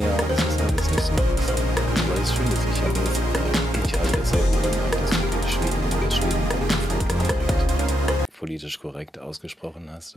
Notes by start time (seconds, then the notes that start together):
Already playing: C#3 G#3 A#3 D#4
0.00 D#2 C#4 D#4 G#4 A#4 D#5
0.19 D#2 C#4 D#4 G#4 A#4 D#5, cross-stick, closed hi-hat
0.29 D#2 C#4 D#4 G#4 A#4 C5 G5
0.39 D#2 C#4 D#4 G#4 A#4 F5, snare, closed hi-hat
0.58 D#2 C#4 D#4 G#4 A#4 D#5, closed hi-hat
0.69 D#2 C#4 D#4 G#4 A#4 G5, kick, closed hi-hat
0.78 D#2 C#4 D#4 G#4 A#4 C#5, cross-stick, closed hi-hat
0.89 closed hi-hat
0.93 closed hi-hat
0.98 D#2 C#4 D#4 G#4 A#4 D#5, kick, cross-stick, closed hi-hat
1.08 D#2 C#4 D#4 G#4 A#4 D#5
1.18 A#1 C4 C#4 D#4 G#4 A#4 C5 D#5, kick, closed hi-hat
1.37 A#1 C#4 G#4 A#4 C5 D#5, closed hi-hat
1.48 A#1 C#4 G#4 A#4 C5 F5, closed hi-hat
1.57 A#1 C#4 G#4 A#4 C5 D#5, closed hi-hat
1.77 A#1 C#4 G#4 A#4 C5 D#5, cross-stick, closed hi-hat
1.87 A#1 C#4 G#4 A#4 C5 G5
1.97 A#1 C#4 G#4 A#4 C5 F5, snare, closed hi-hat
2.07 G4
2.16 A#1 C#4 G#4 A#4 C5 D#5, closed hi-hat
2.27 A#1 C#4 G#4 A#4 C5 G5, closed hi-hat
2.36 A#1 C#4 G#4 A#4 C5 D#5, closed hi-hat
2.46 closed hi-hat
2.51 closed hi-hat
2.56 A#1 C#4 G#4 A#4 C5 D#5, closed hi-hat
2.66 A#1 C#4 G#4 A#4 C5 D#5
2.75 A#1 C#4 G#4 A#4 C5 D#5, closed hi-hat
2.86 G4
2.95 A#1 C#4 G#4 A#4 C5 D#5, closed hi-hat
3.06 A#1 C#4 G#4 A#4 C5 F5, closed hi-hat
3.15 A#1 C#4 G#4 A#4 C5 D#5, closed hi-hat
3.35 A#1 C#4 G#4 A#4 C5 D#5, cross-stick, closed hi-hat
3.45 A#1 C#4 G#4 A#4 C5 G5
3.54 A#1 C#4 G#4 A#4 C5 F5, snare, closed hi-hat
3.74 A#1 C#4 G#4 A#4 C5 F5, closed hi-hat
3.85 A#1 C#4 G#4 A#4 C5 F5, kick, closed hi-hat
3.94 A#1 C#4 G#4 A#4 C5 F5, cross-stick, closed hi-hat
4.04 snare, closed hi-hat
4.09 closed hi-hat
4.14 A#1 C#4 F4 G#4 A#4 C5 F5, kick, cross-stick, closed hi-hat
4.24 A#1 C#4 G#4 A#4 C5 F5
4.32 F1 D#3 F3 A#3 D#4 F4 G4 G#4 A#4 C5 D#5 G5, kick, closed hi-hat, crash
4.53 F1 A#3 F4 G4 G#4 D#5, closed hi-hat
4.63 F1 F3 A#3 D#4 F4 G4 G#4 C5 D#5 F5, closed hi-hat
4.73 F1 A#3 F4 G4 G#4 D#5, closed hi-hat
4.92 F1 A#3 F4 G4 G#4 A#4 D#5, cross-stick, closed hi-hat
5.02 F1 F3 A#3 D#4 F4 G4 G#4 A#4 G5
5.12 F1 A#3 F4 G4 G#4 F5, snare, closed hi-hat
5.23 G4
5.31 F1 F3 A#3 D#4 F4 G4 G#4 A#4 D#5, closed hi-hat
5.42 F1 A#3 F4 G4 G#4 G5, closed hi-hat
5.52 F1 A#3 F4 G4 G#4 C5, closed hi-hat
5.61 F3 D#4 G4 G#4 C5, closed hi-hat
5.67 closed hi-hat
5.71 F1 A#3 F4 G4 G#4 D#5, closed hi-hat
5.82 F1 A#3 F4 G4 G#4 D#5
5.90 F1 F3 A#3 D#4 F4 G4 G#4 A#4 D#5, closed hi-hat
6.02 G4
6.11 F1 A#3 F4 G4 G#4 D#5, closed hi-hat
6.20 F1 F3 A#3 D#4 F4 G4 G#4 D#5 F5, closed hi-hat
6.31 F1 A#3 F4 G4 G#4 D#5, closed hi-hat
6.50 F1 A#3 F4 G4 G#4 D#5, cross-stick, closed hi-hat
6.60 F1 F3 A#3 D#4 F4 G4 G#4 A#4 G5
6.70 F1 A#3 F4 G4 G#4 F5, snare, closed hi-hat
6.89 F1 F3 A#3 D#4 F4 G4 G#4 A#4 D#5, closed hi-hat
7.00 F1 A#3 F4 G4 G#4 G5, kick, closed hi-hat
7.10 F2 A#3 F4 G4 G#4 C5, cross-stick, closed hi-hat
7.19 F3 D#4 G4 G#4 C5, closed hi-hat
7.25 closed hi-hat
7.29 C#2 C#3 F3 C4 C#4 D#4 F4 G#4 C5 D#5, kick, cross-stick, closed hi-hat
7.40 C#2 C#4 F4 G#4 C5 D#5
7.48 C#2 C#3 C4 C#4 D#4 F4 G#4 C5 C#5 D#5, kick, closed hi-hat
7.69 C#2 C#4 F4 G#4 C5 D#5, closed hi-hat
7.78 C#2 C#3 C4 C#4 D#4 F4 G#4 A#4 C5 C#5 F5, closed hi-hat
7.89 C#2 C#4 F4 G#4 C5 D#5, closed hi-hat
8.08 C#2 C#4 F4 G#4 C5 D#5, cross-stick, closed hi-hat
8.18 C#2 C#3 C4 C#4 D#4 F4 G#4 C5 G#5